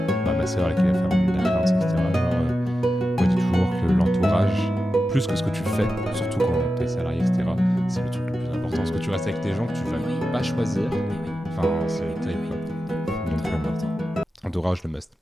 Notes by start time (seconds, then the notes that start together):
0.08 A2 C#5
0.26 C#4
0.43 F#4
0.59 C#4
0.77 F#3
0.94 F#4
1.11 F#3 F#5
1.28 F#4
1.39 F#5
1.45 C#4 E5
1.63 F#3
1.81 E3
1.97 C#4
2.14 B2 D#5
2.31 B3
2.49 F#4
2.67 B3
2.83 B4
3.01 F#4
3.18 F#3 G#5
3.36 F#4
3.53 B4 F#5
3.71 B3
3.88 F#3
4.06 B3
4.23 G#2 E5
4.42 B3
4.58 E4
4.77 B3
4.94 B4
5.11 E4
5.29 E3 D#5
5.47 E4
5.65 A2 C#5
5.73 D#5
5.82 E4 C#5
5.89 D#5
5.97 C#5
6.03 F#4 D#5
6.14 C#5
6.22 E4
6.40 B2 B4
6.47 A4
6.54 B4
6.60 E4
6.80 F#4
7.00 E4
7.20 F#3
7.38 F#4
7.58 F#3
7.77 F#4
7.96 B2
8.15 D#4
8.34 F#4
8.53 D#4
8.72 E2 B3 G#4
8.93 E3 B3
9.13 E3 E4 C#5
9.31 E3 B3
9.50 B2
9.68 E3 B3
9.85 E3 D#4 B4
10.03 E3 B3
10.21 B2 C#4 A4
10.40 E3 B3
10.57 E3
10.75 E3 B3
10.92 G#2 B3 G#4
11.10 E3 B3
11.27 E3
11.45 E3 B3
11.63 G#3 E4 B4
11.80 E3 B3
11.99 E3
12.16 E3 B3
12.33 G#3
12.51 E3 B3
12.69 E3
12.89 E3 B3
13.08 A2 E4 C#5
13.26 E3 A3
13.45 E3 A4 F#5
13.64 E3 A3
13.82 A3
13.99 E3 A3
14.16 E3 G#4 E5